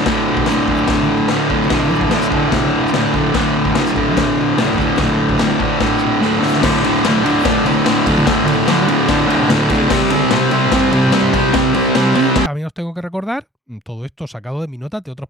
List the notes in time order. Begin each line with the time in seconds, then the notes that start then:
0.05 D2 A2 D3, kick, snare, crash
0.37 kick
0.46 D2 A2 D3, snare, crash
0.68 A2 D3, kick
0.88 kick, snare, crash
1.28 D2 A2 D3, snare, crash
1.49 A2 D3, kick
1.70 D2 A2 D3, kick, snare, crash
2.01 kick
2.10 D2 A2 D3, snare, crash
2.31 A2 D3, kick
2.52 kick, snare, crash
2.91 D2 A2 D3, snare, crash
3.14 A2 D3, kick
3.33 D2 A2 D3, kick, snare, crash
3.65 kick
3.75 D2 A2 D3, snare, crash
3.96 A2 D3, kick
4.17 kick, snare, crash
4.58 D2 A2 D3, snare, crash
4.78 A2 D3, kick
4.98 D2 A2 D3, kick, snare, crash
5.29 kick
5.39 D2 A2 D3, snare, crash
5.60 A2 D3, kick
5.80 kick, snare, crash
6.20 D2 A2 D3, snare
6.40 A2 D3, snare
6.53 snare
6.62 D2 A2 D3, kick, snare, crash
6.83 D2 A2 D3, ride
7.03 D2 A2 D3, snare, ride
7.23 D2 A2 D3, ride
7.44 D2 A2 D3, kick, snare, ride
7.65 D2 A2 D3, ride
7.85 D2 A2 D3, snare, ride
8.06 D2 A2 D3, kick, ride
8.26 D2 A2 D3, kick, snare, ride
8.46 D2 A2 D3, ride
8.67 D2 A2 D3, snare, ride
8.88 D2 A2 D3, ride
9.08 D2 A2 D3, kick, snare, ride
9.28 D2 A2 D3, ride
9.49 D2 A2 D3, snare, ride
9.70 D2 A2 D3, kick, ride
9.89 C3 G3 C4, kick, snare, crash
10.10 C3 G3 C4, ride
10.31 C3 G3 C4, snare, ride
10.51 C3 G3 C4, ride
10.72 C3 G3 C4, kick, snare, ride
10.92 C3 G3 C4, ride
11.12 C3 G3 C4, snare, ride
11.33 C3 G3 C4, kick, ride
11.53 C3 G3 C4, kick, snare, ride
11.74 C3 G3 C4, ride
11.95 C3 G3 C4, snare, ride
12.15 C3 G3 C4, ride
12.36 C3 G3 C4, kick, snare, ride